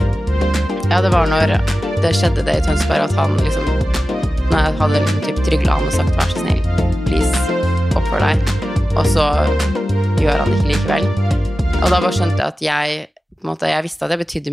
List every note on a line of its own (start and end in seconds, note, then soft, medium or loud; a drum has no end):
0.00 0.14 G2 loud
0.00 0.27 G3 medium
0.00 3.34 G3 medium
0.00 0.27 A#3 medium
0.00 0.27 D4 medium
0.00 0.27 F4 medium
0.00 3.34 F4 medium
0.00 3.34 A#4 medium
0.00 0.27 C5 medium
0.00 impact medium
0.13 closed hi-hat medium
0.27 0.66 D2 medium
0.27 0.48 C5 medium
0.27 closed hi-hat medium
0.41 0.60 G3 medium
0.41 0.60 A#3 medium
0.41 0.60 D4 medium
0.41 0.60 F4 medium
0.41 0.60 C5 medium
0.41 closed hi-hat medium
0.55 snare medium
0.55 clap loud
0.55 closed hi-hat loud
0.69 0.98 G3 medium
0.69 0.98 A#3 medium
0.69 0.98 D4 medium
0.69 0.98 F4 medium
0.69 0.98 G4 medium
0.69 closed hi-hat medium
0.83 1.22 G2 loud
0.83 0.94 A#4 medium
0.83 closed hi-hat medium
0.98 closed hi-hat medium
1.12 1.31 G3 medium
1.12 1.31 A#3 medium
1.12 1.31 D4 medium
1.12 1.31 F4 medium
1.12 1.33 A#4 loud
1.12 1.31 A#4 medium
1.12 kick loud
1.12 closed hi-hat loud
1.26 closed hi-hat medium
1.40 1.79 G2 medium
1.40 1.69 G3 medium
1.40 1.69 A#3 medium
1.40 1.69 D4 medium
1.40 1.69 F4 medium
1.40 1.69 A#4 medium
1.40 closed hi-hat medium
1.54 1.65 D5 medium
1.54 kick loud
1.54 closed hi-hat soft
1.68 snare medium
1.68 clap loud
1.68 closed hi-hat medium
1.82 2.11 G3 medium
1.82 2.11 A#3 medium
1.82 2.11 D4 medium
1.82 2.11 F4 medium
1.82 2.11 A4 medium
1.82 1.93 D5 medium
1.82 closed hi-hat medium
1.97 2.06 G2 medium
1.97 closed hi-hat medium
2.11 2.40 G2 loud
2.11 2.22 F5 medium
2.11 closed hi-hat soft
2.25 2.53 G3 medium
2.25 2.54 A#3 medium
2.25 2.54 D4 medium
2.25 2.54 F4 medium
2.25 2.54 A#4 medium
2.25 kick loud
2.25 closed hi-hat medium
2.39 closed hi-hat medium
2.53 2.92 D2 medium
2.53 2.75 F5 medium
2.53 kick medium
2.53 closed hi-hat medium
2.67 2.86 G3 medium
2.67 2.87 A#3 medium
2.67 2.87 D4 medium
2.67 2.87 F4 medium
2.67 2.87 A#4 medium
2.67 closed hi-hat medium
2.81 snare medium
2.81 clap loud
2.81 closed hi-hat loud
2.96 3.24 G3 medium
2.96 3.24 A#3 medium
2.96 3.24 D4 medium
2.96 3.24 F4 medium
2.96 3.24 A#4 medium
2.96 closed hi-hat medium
3.10 3.49 G2 medium
3.10 3.21 D5 medium
3.10 closed hi-hat medium
3.24 closed hi-hat medium
3.38 5.63 C3 medium
3.38 3.57 G3 medium
3.38 3.57 A#3 medium
3.38 5.63 A#3 medium
3.38 3.57 C4 medium
3.38 7.87 D#4 medium
3.38 3.57 D#4 medium
3.38 3.57 A#4 medium
3.38 3.60 C5 loud
3.38 kick loud
3.38 closed hi-hat loud
3.53 closed hi-hat medium
3.66 4.05 C2 medium
3.66 3.95 G3 medium
3.66 3.95 A#3 medium
3.66 3.95 C4 medium
3.66 3.95 D#4 medium
3.66 3.95 A#4 medium
3.66 closed hi-hat medium
3.81 3.92 D5 medium
3.81 kick loud
3.81 closed hi-hat medium
3.94 snare medium
3.94 clap loud
3.94 closed hi-hat medium
4.09 4.37 G3 medium
4.09 4.38 A#3 medium
4.09 4.38 C4 medium
4.09 4.38 D#4 medium
4.09 4.38 F4 medium
4.09 4.20 D#5 medium
4.09 closed hi-hat medium
4.23 4.33 C2 medium
4.23 kick loud
4.23 closed hi-hat medium
4.37 4.67 C2 loud
4.37 4.48 C5 medium
4.37 closed hi-hat soft
4.51 4.80 G3 medium
4.51 4.80 A#3 medium
4.51 4.80 C4 medium
4.51 4.80 D#4 medium
4.51 4.80 A#4 medium
4.51 kick loud
4.51 closed hi-hat medium
4.66 closed hi-hat medium
4.80 5.19 G2 medium
4.80 5.02 D5 medium
4.80 closed hi-hat medium
4.94 5.13 G3 medium
4.94 5.13 A#3 medium
4.94 5.13 C4 medium
4.94 5.13 D#4 medium
4.94 5.13 A#4 medium
4.94 closed hi-hat medium
5.07 snare medium
5.07 clap loud
5.07 closed hi-hat loud
5.22 5.51 G3 medium
5.22 5.51 A#3 medium
5.22 5.51 C4 medium
5.22 5.51 D#4 medium
5.22 5.51 A#4 medium
5.22 closed hi-hat medium
5.36 5.75 C2 medium
5.36 5.47 C5 medium
5.36 closed hi-hat medium
5.51 closed hi-hat medium
5.65 5.84 F3 medium
5.65 7.89 F3 medium
5.65 5.84 A3 medium
5.65 5.84 C4 medium
5.65 5.84 D#4 medium
5.65 7.89 A4 medium
5.65 5.84 A4 medium
5.65 5.86 C5 loud
5.65 kick loud
5.65 closed hi-hat loud
5.79 closed hi-hat medium
5.93 6.32 F2 medium
5.93 6.21 F3 medium
5.93 6.22 A3 medium
5.93 6.22 C4 medium
5.93 6.22 D#4 medium
5.93 6.22 A4 medium
5.93 closed hi-hat medium
6.07 6.18 D#5 medium
6.07 kick loud
6.07 closed hi-hat medium
6.21 snare medium
6.21 clap loud
6.21 closed hi-hat medium
6.35 6.64 F3 medium
6.35 6.64 A3 medium
6.35 6.64 C4 medium
6.35 6.64 D#4 medium
6.35 6.64 A4 medium
6.35 6.46 D#5 medium
6.35 closed hi-hat medium
6.50 6.59 F2 medium
6.50 kick loud
6.50 closed hi-hat medium
6.64 6.93 F2 loud
6.64 6.75 F5 medium
6.64 closed hi-hat medium
6.78 7.06 F3 medium
6.78 7.06 A3 medium
6.78 7.07 C4 medium
6.78 7.07 D#4 medium
6.78 7.07 A4 medium
6.78 kick loud
6.78 closed hi-hat medium
6.92 closed hi-hat medium
7.06 7.45 C2 medium
7.06 7.28 F5 medium
7.06 kick medium
7.06 closed hi-hat medium
7.20 7.39 F3 medium
7.20 7.39 A3 medium
7.20 7.39 C4 medium
7.20 7.40 D#4 medium
7.20 7.40 A4 medium
7.20 closed hi-hat medium
7.34 7.75 C5 medium
7.34 snare medium
7.34 clap loud
7.34 closed hi-hat loud
7.48 7.77 F3 medium
7.48 7.77 A3 medium
7.48 7.77 C4 medium
7.48 7.77 D#4 medium
7.48 7.77 A4 medium
7.48 closed hi-hat medium
7.63 8.02 F2 medium
7.63 open hi-hat medium
7.77 closed hi-hat medium
7.91 8.10 G3 medium
7.91 12.40 G3 medium
7.91 8.10 A#3 medium
7.91 8.10 D4 medium
7.91 12.40 F4 medium
7.91 8.10 F4 medium
7.91 12.40 A#4 medium
7.91 8.13 A#4 loud
7.91 8.10 A#4 medium
7.91 kick loud
7.91 closed hi-hat loud
8.05 closed hi-hat medium
8.19 8.58 G2 medium
8.19 8.48 G3 medium
8.19 8.48 A#3 medium
8.19 8.48 D4 medium
8.19 8.48 F4 medium
8.19 8.48 A#4 medium
8.19 closed hi-hat medium
8.34 8.45 C5 medium
8.34 kick loud
8.34 closed hi-hat medium
8.47 snare medium
8.47 clap loud
8.47 closed hi-hat medium
8.62 8.90 G3 medium
8.62 8.90 A#3 medium
8.62 8.90 D4 medium
8.62 8.91 F4 medium
8.62 8.91 A#4 medium
8.62 8.73 D5 medium
8.62 closed hi-hat medium
8.76 8.86 G2 medium
8.76 kick loud
8.76 closed hi-hat medium
8.90 9.19 G2 loud
8.90 9.01 A#4 medium
8.90 closed hi-hat soft
9.04 9.33 G3 medium
9.04 9.33 A#3 medium
9.04 9.33 D4 medium
9.04 9.33 F4 medium
9.04 9.33 A#4 medium
9.04 kick loud
9.04 closed hi-hat medium
9.19 closed hi-hat medium
9.33 9.71 D2 medium
9.33 9.54 C5 medium
9.33 closed hi-hat medium
9.47 9.66 G3 medium
9.47 9.66 A#3 medium
9.47 9.66 D4 medium
9.47 9.66 F4 medium
9.47 9.66 A#4 medium
9.47 closed hi-hat medium
9.60 snare medium
9.60 clap loud
9.60 closed hi-hat loud
9.75 10.04 G3 medium
9.75 10.04 A#3 medium
9.75 10.04 D4 medium
9.75 10.04 F4 medium
9.75 10.04 A#4 medium
9.75 closed hi-hat medium
9.89 10.28 G2 medium
9.89 10.00 A#4 medium
9.89 closed hi-hat medium
10.04 closed hi-hat medium
10.17 10.36 G3 medium
10.17 10.36 A#3 medium
10.17 10.37 D4 medium
10.17 10.37 F4 medium
10.17 10.37 A4 medium
10.17 10.39 A#4 loud
10.17 kick loud
10.17 closed hi-hat loud
10.32 closed hi-hat medium
10.46 10.85 G2 medium
10.46 10.74 G3 medium
10.46 10.74 A#3 medium
10.46 10.74 D4 medium
10.46 10.74 F4 medium
10.46 10.75 A#4 medium
10.46 closed hi-hat medium
10.60 10.71 D5 medium
10.60 kick loud
10.60 closed hi-hat soft
10.74 snare medium
10.74 clap loud
10.74 closed hi-hat medium
10.88 11.17 G3 medium
10.88 11.17 A#3 medium
10.88 11.17 D4 medium
10.88 11.17 F4 medium
10.88 11.17 A#4 medium
10.88 10.99 D5 medium
10.88 closed hi-hat medium
11.02 11.12 G2 medium
11.02 closed hi-hat medium
11.17 11.46 G2 loud
11.17 11.27 F5 medium
11.17 closed hi-hat soft
11.30 11.59 G3 medium
11.30 11.59 A#3 medium
11.30 11.59 D4 medium
11.30 11.59 F4 medium
11.30 11.59 C5 medium
11.30 kick medium
11.30 closed hi-hat medium
11.45 closed hi-hat medium
11.59 11.98 D2 medium
11.59 11.81 F5 medium
11.59 kick medium
11.59 closed hi-hat medium
11.73 11.92 G3 medium
11.73 11.92 A#3 medium
11.73 11.92 D4 medium
11.73 11.92 F4 medium
11.73 11.92 A#4 medium
11.73 closed hi-hat medium
11.87 snare medium
11.87 clap loud
11.87 closed hi-hat loud
12.01 12.30 G3 medium
12.01 12.30 A#3 medium
12.01 12.30 D4 medium
12.01 12.30 F4 medium
12.01 12.30 A#4 medium
12.01 closed hi-hat medium
12.16 12.41 G2 medium
12.16 12.26 D5 medium
12.16 closed hi-hat medium
12.30 closed hi-hat medium